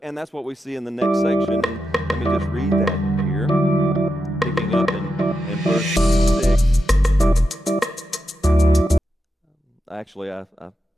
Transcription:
1.01 E2 D3 G3 E4 D5
1.48 G3 E4 D5
1.64 cross-stick
1.94 cross-stick
2.10 cross-stick
2.25 G3 E4 D5
2.72 G3 E4 D5
2.87 cross-stick
3.49 E3 F#3 E4 D5
3.95 F#3 E4 D5
4.42 cross-stick
4.57 cross-stick
4.73 F#3 E4 D5, reverse cymbal
4.88 cross-stick
5.19 F#3 E4 D5
5.65 F#3 E4 D5
5.96 E1 G3 E4 D5, crash, shaker
6.12 shaker
6.28 closed hi-hat, shaker
6.43 E1 G3 E4 D5, shaker
6.58 shaker
6.74 shaker
6.89 G1, cross-stick, closed hi-hat, shaker
7.05 cross-stick, shaker
7.20 E1 G3 E4 D5, shaker
7.36 shaker
7.51 closed hi-hat, shaker
7.66 G3 E4 D5, shaker
7.82 cross-stick, shaker
7.98 shaker
8.13 closed hi-hat, shaker
8.28 shaker
8.44 D2 F#3 E4 D5, shaker
8.59 shaker
8.75 closed hi-hat, shaker
8.90 D2 F#3 E4 D5, shaker

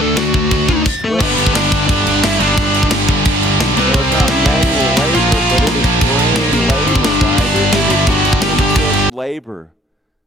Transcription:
0.00 D2 D3 A3 D4 A4
0.16 D2 D3 A3 D4 F#4, snare, crash
0.33 D2 D3 A3 D4, kick
0.50 D2 D3 A3 D4, kick, crash
0.68 D3 A3 D4, kick
0.86 kick, crash
1.05 A3 A4
1.20 G1 G2 D3 G3 B3 B4, kick, crash
1.37 G1 G2 D3 G3, crash
1.46 kick
1.54 G1 G2 D3 G3 D4 D5, snare, crash
1.72 G1 G2 D3 G3, kick, crash
1.88 G1 G2 D3 G3 D4 D5, kick, crash
2.06 G1 G2 D3 G3, crash
2.23 G1 G2 D3 G3 E4 E5, snare, crash
2.39 G1 G2 D3 G3 D4 D5, crash
2.57 G1 G2 D3 G3, kick, crash
2.74 G2 D3 G3, crash
2.83 kick
2.91 G1 G2 D3 G3, snare, crash
3.08 G1 G2 D3 G3, kick, crash
3.25 G1 G2 D3 G3, kick, crash
3.43 G2 D3 G3, crash
3.59 B1 G2 D3 G3, snare, crash
3.76 C2 C3 G3 B3 C4 B4, crash
3.94 C2 C3 G3 C4 C5, kick, crash
4.11 C2 C3 G3 C4, crash
4.20 kick
4.28 C2 C3 G3 C4 E4 E5, snare, crash
4.45 C2 C3 G3 C4 E4 E5, kick, crash
4.62 C2 C3 G3 C4, kick, crash
4.80 C2 C3 G3 C4, crash
4.97 C2 C3 G3 C4 G4 G5, snare, crash
5.14 A#1 A#2 F3 A#3 F4 F5, crash
5.32 A#1 A#2 F3 A#3, kick, crash
5.50 A#2 F3 A#3, crash
5.58 kick
5.65 A#1 A#2 F3 A#3, snare, crash
5.84 A#1 A#2 F3 A#3, kick, crash
6.01 A#1 A#2 F3 A#3, kick, crash
6.18 A#2 F3 A#3, crash
6.34 A#1 A#2 F3 A#3, snare, crash
6.52 A#1 A#2 F3 A#3 A#4, crash
6.69 G1 G2 D3 G3 B3 B4, kick, crash
6.86 G1 G2 D3 G3 C4 C5, crash
6.95 kick
7.04 G1 G2 D3 G3 D4 D5, snare, crash
7.21 G1 G2 D3 G3, kick, crash
7.38 G1 G2 D3 G3 D4 D5, kick, crash
7.55 G1 G2 D3 G3, crash
7.72 G1 G2 D3 G3 E4 E5, snare, crash
7.89 G1 G2 D3 G3 E4 E5, crash
8.06 G1 G2 D3 G3 F#4 F#5, kick, crash
8.24 G2 D3 G3, crash
8.33 kick
8.41 G1 G2 D3 G3 G4 G5, snare, crash
8.58 G1 G2 D3 G3 G4 G5, kick, crash
8.76 G1 G2 D3 G3 G4 G5, kick, crash
8.93 G2 D3 G3, crash

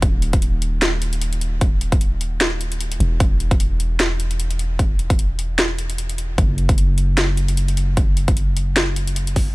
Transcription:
0.02 D#1, kick, closed hi-hat
0.22 closed hi-hat
0.33 kick, closed hi-hat
0.42 closed hi-hat
0.62 closed hi-hat
0.82 snare, closed hi-hat
1.02 closed hi-hat
1.13 closed hi-hat
1.22 closed hi-hat
1.33 closed hi-hat
1.41 closed hi-hat
1.61 kick, closed hi-hat
1.81 closed hi-hat
1.92 kick, closed hi-hat
2.01 closed hi-hat
2.21 closed hi-hat
2.41 snare, closed hi-hat
2.61 closed hi-hat
2.72 closed hi-hat
2.81 closed hi-hat
2.92 closed hi-hat
3.00 E1, closed hi-hat
3.20 kick, closed hi-hat
3.40 closed hi-hat
3.51 kick, closed hi-hat
3.60 closed hi-hat
3.80 closed hi-hat
4.00 snare, closed hi-hat
4.20 closed hi-hat
4.31 closed hi-hat
4.40 closed hi-hat
4.51 closed hi-hat
4.59 closed hi-hat
4.79 kick, closed hi-hat
4.99 closed hi-hat
5.10 kick, closed hi-hat
5.19 closed hi-hat
5.39 closed hi-hat
5.59 snare, closed hi-hat
5.79 closed hi-hat
5.90 closed hi-hat
5.98 closed hi-hat
6.09 closed hi-hat
6.18 closed hi-hat
6.38 F#1, kick, closed hi-hat
6.58 closed hi-hat
6.69 kick, closed hi-hat
6.78 closed hi-hat
6.98 closed hi-hat
7.18 snare, closed hi-hat
7.37 closed hi-hat
7.48 closed hi-hat
7.57 closed hi-hat
7.68 closed hi-hat
7.77 closed hi-hat
7.97 kick, closed hi-hat
8.17 closed hi-hat
8.28 kick, closed hi-hat
8.37 closed hi-hat
8.57 closed hi-hat
8.77 snare, closed hi-hat
8.96 closed hi-hat
9.07 closed hi-hat
9.16 closed hi-hat
9.27 closed hi-hat
9.36 kick, open hi-hat

